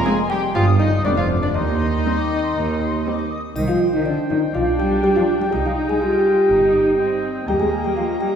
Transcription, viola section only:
0.06 G#3 C4
0.55 G3 C4
1.05 G3 B3
2.05 G3 C4
3.05 G3 C4
4.54 D4
5.52 D#4
6.01 F4
6.49 D#4
6.99 C4
7.48 A#3

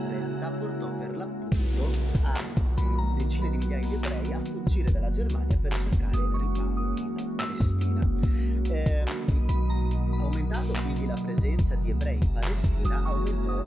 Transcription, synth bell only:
2.77 B5
2.98 A#5
3.42 B5
6.14 D#6
6.34 C#6
6.77 D#6
7.39 E6
9.49 B5
9.70 A#5
10.13 B5
12.85 D#6
13.05 C#6
13.49 D#6

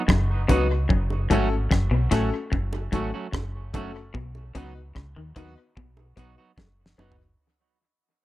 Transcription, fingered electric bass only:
0.09 F#1
0.50 C#2
0.91 F#1
1.31 G#1
1.72 F#1
1.91 B1
2.12 A1
2.53 F#1
2.93 G#1
3.34 F#1
4.15 B1
4.55 C#2
4.96 C#2
5.17 D#2
5.36 D#2
5.77 B1
6.17 B1
6.58 F#1
6.98 F#1

